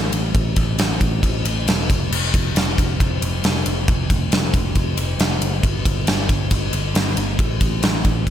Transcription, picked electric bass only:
Already playing: A1
0.12 A1
0.35 A1
0.57 A1
0.78 A1
1.01 A1
1.23 A1
1.44 A1
1.66 E1
1.90 F1
2.11 F1
2.34 F1
2.55 F1
2.78 F1
3.00 F1
3.22 F1
3.43 F1
3.66 F1
3.88 F1
4.10 F1
4.31 F1
4.54 F1
4.75 F1
4.97 F1
5.19 F1
5.41 F#1
5.63 G1
5.86 G1
6.07 G1
6.29 G1
6.51 G1
6.73 G1
6.94 G1
7.16 G1
7.39 A1
7.61 A1
7.82 A1
8.05 A1
8.27 A1

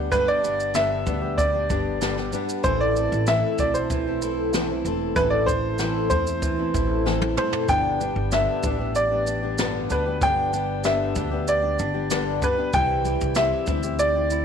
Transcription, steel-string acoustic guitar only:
Already playing: G3 B3 D4 G4
0.11 G2 D3 G3 B3 D4 G4
0.43 G3 B3 D4 G4
0.74 G2 D3 G3 B3 D4 G4
1.06 G3 B3 D4 G4
1.22 G3 B3 D4 G4
1.53 G3 B3 D4 G4
1.69 G3 B3 D4 G4
2.01 G2 D3 G3 B3 D4 G4
2.17 G3 B3 D4 G4
2.32 G3 B3 D4 G4
2.65 A2 E3 A3 C4 E4 A4
2.96 A3 C4 E4 A4
3.28 A2 E3 A3 C4 E4 A4
3.59 A3 C4 E4 A4
3.75 A3 C4 E4 A4
4.07 A3 C4 E4 A4
4.23 A3 C4 E4 A4
4.54 A2 E3 A3 C4 E4 A4
4.69 A3 C4 E4 A4
4.85 A3 C4 E4 A4
5.18 A2 E3 A3 C4 E4 A4
5.48 A3 C4 E4 A4
5.80 A2 E3 A3 C4 E4 A4
6.11 A3 C4 E4 A4
6.27 A3 C4 E4 A4
6.58 A3 C4 E4 A4
6.74 A3 C4 E4 A4
7.05 A2 E3 A3 C4 E4 A4
7.21 A3 C4 E4 A4
7.37 A3 C4 E4 A4
7.69 G2 D3 G3 B3 D4 G4
8.01 G3 B3 D4 G4
8.33 G2 D3 G3 B3 D4 G4
8.64 G3 B3 D4 G4
8.79 G3 B3 D4 G4
9.11 G3 B3 D4 G4
9.42 G3 B3 D4 G4
9.59 G2 D3 G3 B3 D4 G4
9.90 G3 B3 D4 G4
10.06 G3 B3 D4 G4
10.21 G2 D3 G3 B3 D4 G4
10.52 G3 B3 D4 G4
10.83 G2 D3 G3 B3 D4 G4
11.16 G3 B3 D4 G4
11.31 G3 B3 D4 G4
11.62 G3 B3 D4 G4
11.94 G3 B3 D4 G4
12.10 G2 D3 G3 B3 D4 G4
12.41 G3 B3 D4 G4
12.57 G3 B3 D4 G4
12.73 C3 G3 C4 E4 G4
13.04 G3 C4 E4 G4
13.37 C3 G3 C4 E4 G4
13.68 G3 C4 E4 G4
13.84 C4 E4 G4
14.15 C4 E4 G4

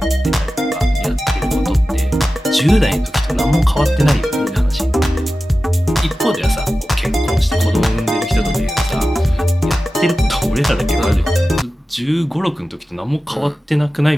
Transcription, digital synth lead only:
0.02 D#5
0.11 D#5
0.58 F5
0.81 F5
0.95 F5
1.18 G5
2.45 D#5
2.68 G5
2.83 G5
3.39 F5
3.53 F5
3.76 D#5
3.86 C5
4.00 C5
4.23 A#4
4.33 A#4
6.20 D#5
6.43 G5
6.58 G5
7.14 F5
7.28 F5
7.52 D#5
7.61 D#5
8.08 F5
8.31 F5
8.45 F5
8.68 G5
9.95 D#5
10.18 G5
10.33 G5
10.89 F5
11.03 F5
11.26 D#5
11.36 C5
11.50 C5

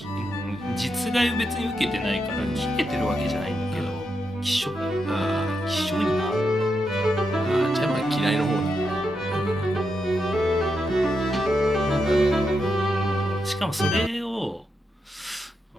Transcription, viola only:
0.04 D4
0.32 D4
0.61 B3
0.89 B3
1.18 B3
1.46 B3
1.74 A3
2.03 A3
2.31 B3
2.61 B3
2.89 C4
3.18 C4
3.47 B3
3.75 B3
4.04 B3
4.32 B3
4.61 G4
4.76 E4
4.90 F#4
5.05 D4
5.18 E4
5.47 D4
5.63 E4
5.76 D#4
5.91 D4
6.04 F#4
6.19 G4
6.32 A4
6.89 B4
7.04 A4
7.17 G4
7.33 E4
7.46 F#4
7.61 D4
7.74 E4
7.90 C4
8.02 D4
8.75 F#4
8.88 G4
9.03 A4
9.17 B4
9.32 G4
9.46 A4
9.62 F#4
9.75 G4
10.04 F#4
10.20 G4
10.33 A4
10.61 G4
10.76 E4
10.89 F#4
11.04 D4
11.17 E4
11.33 G4
11.46 A4
11.75 G4
11.90 E4
12.03 F#4
12.32 E4
12.47 F#4
12.60 G4
13.79 G4
13.95 E4

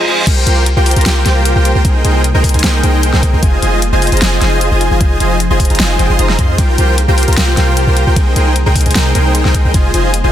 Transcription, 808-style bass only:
0.27 C2
0.47 C2
0.77 C2
0.96 C2
1.06 C2
1.25 C2
1.56 C2
1.75 C2
1.85 C2
2.04 C2
2.34 C2
2.54 C2
2.64 C2
2.83 C2
3.13 C2
3.33 C2
3.43 F1
3.62 F1
3.92 F1
4.12 F1
4.22 F1
4.41 F1
4.71 F1
4.91 F1
5.01 F1
5.20 F1
5.50 F1
5.70 F1
5.79 F1
5.99 F1
6.10 F1
6.19 F1
6.39 F2
6.58 C2
6.78 C2
7.08 C2
7.28 C2
7.37 C2
7.57 C2
7.87 C2
8.07 C2
8.16 C2
8.36 C2
8.66 C2
8.86 C2
8.95 C2
9.15 C2
9.45 C2
9.65 C2
9.74 F1
9.94 F1
10.24 F1

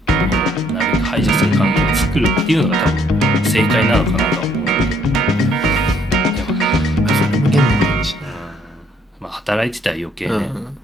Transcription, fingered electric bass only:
0.09 G#1
0.93 G#1
1.17 G#1
1.42 G#2
1.77 G#1
2.01 F#1
2.85 D#2
3.10 G#2
3.58 G#2
3.70 muted fingered electric bass stroke
3.82 G#2
3.94 G#1
4.79 G#1
5.04 G#1
5.27 G#2
5.64 G#1
5.89 F#1
6.73 D#2
6.97 G#2
7.46 G#2
7.59 muted fingered electric bass stroke
7.70 G#2
7.82 G#1

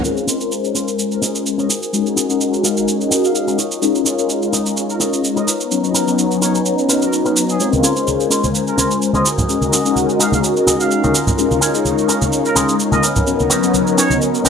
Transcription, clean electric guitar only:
0.27 C#4 G#4 A#4 C5
0.74 C#4 G#4 A#4 C5
0.98 muted clean electric guitar stroke
1.22 C#4 G#4 A#4 D#5
1.58 C#4 G#4 A#4 C#5
1.69 D#4 F#4 G#4 A#4
2.16 D#4 F#4 G#4 A#4
2.63 D#4 F#4 G#4 A#4
2.87 muted clean electric guitar stroke
3.11 D#4 F#4 G#4 A#4
3.35 D#5
3.47 D#4 F#4 G#4 A#4
3.58 D#4 F4 A#4 C#5
4.05 D#4 F4 A#4 C#5
4.52 D#4 F4 A#4 D#5
4.76 muted clean electric guitar stroke
5.00 D#4 F4 A#4 C#5
5.36 D#4 F4 A#4 C#5
5.47 D#4 A#4 B4 C#5
5.94 D#4 A#4 B4 C#5
6.41 D#4 A#4 B4 C#5
6.65 muted clean electric guitar stroke
6.89 D#4 A#4 B4 C#5
7.25 D#4 A#4 B4 C#5
7.49 muted clean electric guitar stroke
7.83 C#4 G#4 A#4 C5
8.30 C#4 G#4 A#4 C5
8.54 muted clean electric guitar stroke
8.77 C#4 G#4 A#4 C5
9.14 C#4 G#4 A#4 C5
9.25 D#4 F#4 G#4 A#4
9.72 D#4 F#4 G#4 A#4
10.19 D#4 F#4 G#4 A#4
10.43 muted clean electric guitar stroke
10.66 D#4 F#4 G#4 A#4
11.03 D#4 F#4 G#4 C#5
11.14 C#4 D#4 F4 A#4
11.61 C#4 D#4 F4 C#5
12.08 C#4 D#4 F4 A#4
12.32 muted clean electric guitar stroke
12.55 C#4 D#4 F4 G#4
12.92 C#4 D#4 F4 A#4
13.02 B3 C#4 D#4 A#4
13.50 B3 C#4 D#4 A#4
13.97 B3 C#4 D#4 F#4
14.21 muted clean electric guitar stroke
14.45 B3 C#4 D#4 A#4 G#5

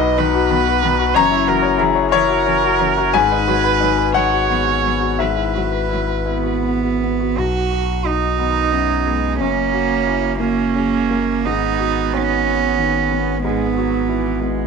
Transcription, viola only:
Already playing: D#5
0.18 B4
1.15 C#5
1.48 A#4
1.80 G#4
2.12 A#4
3.15 B4
4.15 C#5
5.20 B4
8.40 D#3
8.72 F#3
9.06 G#3
9.39 A#3
10.40 C#4
11.44 B3
13.43 G#3
13.76 F#3
14.09 E3
14.40 G#3

